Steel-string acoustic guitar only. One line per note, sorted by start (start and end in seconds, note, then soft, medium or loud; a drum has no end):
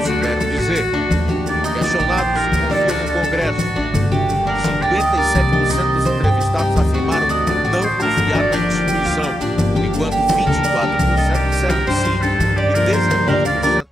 0.05 0.75 D3 medium
0.05 0.75 A3 medium
0.05 0.76 D4 medium
0.05 0.76 F#4 medium
0.76 muted steel-string acoustic guitar stroke medium
0.94 1.11 A3 medium
0.94 1.11 D4 medium
0.94 1.11 F#4 medium
1.11 1.28 D3 medium
1.11 1.29 A3 medium
1.11 1.29 D4 medium
1.11 1.28 F#4 medium
1.29 1.47 A3 medium
1.29 1.47 D4 medium
1.29 1.46 F#4 medium
1.46 2.16 D#3 medium
1.46 2.17 A#3 medium
1.46 2.17 D#4 medium
1.50 2.18 G4 medium
2.17 muted steel-string acoustic guitar stroke medium
2.35 2.52 A#3 soft
2.35 2.53 D#4 medium
2.35 2.52 G4 medium
2.52 2.70 D#3 medium
2.52 2.70 A#3 medium
2.52 2.70 D#4 medium
2.52 2.69 G4 medium
2.70 2.88 A#3 medium
2.70 2.88 D#4 medium
2.70 2.87 G4 medium
2.87 3.58 D3 medium
2.87 3.58 A3 medium
2.87 3.60 D4 medium
2.87 3.59 F#4 medium
3.59 muted steel-string acoustic guitar stroke medium
3.76 3.94 A3 soft
3.76 3.94 D4 medium
3.76 3.93 F#4 medium
3.94 4.11 D3 medium
3.94 4.11 A3 medium
3.94 4.12 D4 medium
3.94 4.10 F#4 medium
4.12 4.30 A3 soft
4.12 4.29 D4 medium
4.12 4.29 F#4 medium
4.28 4.99 D3 medium
4.28 5.00 G3 medium
4.28 4.99 A#3 medium
4.28 5.00 D4 medium
4.28 5.01 G4 medium
5.00 muted steel-string acoustic guitar stroke medium
5.17 5.33 G3 medium
5.17 5.34 A#3 medium
5.17 5.35 D4 medium
5.17 5.34 G4 medium
5.34 5.52 G3 medium
5.34 5.52 A#3 medium
5.34 5.53 D4 medium
5.34 5.51 G4 medium
5.52 5.71 G3 medium
5.52 5.70 A#3 medium
5.52 5.70 D4 medium
5.52 5.70 G4 medium
5.70 6.40 C3 medium
5.70 6.40 D#3 medium
5.70 6.40 G3 medium
5.70 6.41 C4 medium
5.70 6.41 G4 medium
6.41 muted steel-string acoustic guitar stroke medium
6.58 6.74 D#3 medium
6.58 6.75 G3 medium
6.58 6.76 C4 medium
6.58 6.75 G4 medium
6.76 6.93 D#3 medium
6.76 6.93 G3 medium
6.76 6.93 C4 medium
6.76 6.92 G4 medium
6.93 7.10 D#3 medium
6.93 7.11 G3 medium
6.93 7.11 C4 medium
6.93 7.11 G4 medium
7.10 7.81 D3 medium
7.10 7.81 A3 medium
7.10 7.82 D4 medium
7.14 7.82 F#4 medium
7.82 muted steel-string acoustic guitar stroke medium
8.00 8.17 A3 medium
8.00 8.17 D4 medium
8.00 8.17 F#4 medium
8.17 8.34 D3 medium
8.17 8.35 A3 medium
8.17 8.34 D4 medium
8.17 8.33 F#4 medium
8.34 8.53 A3 medium
8.34 8.52 D4 medium
8.34 8.51 F#4 medium
8.51 9.22 D3 medium
8.51 9.22 F3 medium
8.51 9.22 A#3 medium
8.51 9.23 D4 medium
8.51 9.23 G4 medium
9.23 muted steel-string acoustic guitar stroke medium
9.40 9.56 F3 medium
9.40 9.57 A#3 medium
9.40 9.58 D4 medium
9.40 9.57 G4 medium
9.58 9.75 F3 medium
9.58 9.75 A#3 medium
9.58 9.75 D4 medium
9.58 9.74 G4 medium
9.75 9.93 F3 medium
9.75 9.93 A#3 medium
9.75 9.93 D4 medium
9.75 9.92 G4 medium
9.93 10.28 D3 medium
9.93 10.28 G3 medium
9.93 10.28 A#3 medium
9.93 10.29 D4 medium
9.93 10.29 A4 medium
10.29 10.46 G3 soft
10.29 10.46 A#3 medium
10.29 10.47 D4 medium
10.29 10.46 A4 soft
10.47 10.64 G3 soft
10.47 10.64 A#3 medium
10.47 10.64 D4 medium
10.47 10.64 A4 medium
10.64 muted steel-string acoustic guitar stroke medium
10.81 10.98 G3 medium
10.81 10.99 A#3 medium
10.81 10.99 D4 medium
10.81 10.98 A4 medium
10.99 11.34 G3 medium
10.99 11.34 A#3 medium
10.99 11.34 D4 medium
10.99 11.35 A4 medium
11.34 11.69 C3 medium
11.34 11.69 D#3 medium
11.34 11.69 G3 medium
11.34 11.70 D4 medium
11.34 11.70 G4 medium
11.70 11.87 D#3 soft
11.70 11.87 G3 soft
11.70 11.87 D4 medium
11.70 11.86 G4 medium
11.88 12.05 D#3 medium
11.88 12.05 G3 medium
11.88 12.05 D4 medium
11.88 12.04 G4 medium
12.05 muted steel-string acoustic guitar stroke medium
12.23 12.39 D#3 medium
12.23 12.40 G3 medium
12.23 12.40 D4 medium
12.23 12.40 G4 medium
12.40 12.75 D#3 medium
12.40 12.75 G3 medium
12.40 12.75 D4 medium
12.40 12.76 G4 medium
12.75 13.10 D3 medium
12.75 13.09 F3 medium
12.75 13.10 A#3 medium
12.75 13.11 D4 medium
12.75 13.11 G4 medium
13.10 13.27 F3 medium
13.10 13.28 A#3 soft
13.10 13.27 D4 soft
13.10 13.26 G4 medium
13.27 13.44 F3 medium
13.27 13.45 A#3 medium
13.27 13.45 D4 medium
13.27 13.45 G4 medium
13.45 muted steel-string acoustic guitar stroke medium
13.63 13.79 F3 medium
13.63 13.80 A#3 medium
13.63 13.80 D4 medium
13.63 13.80 G4 medium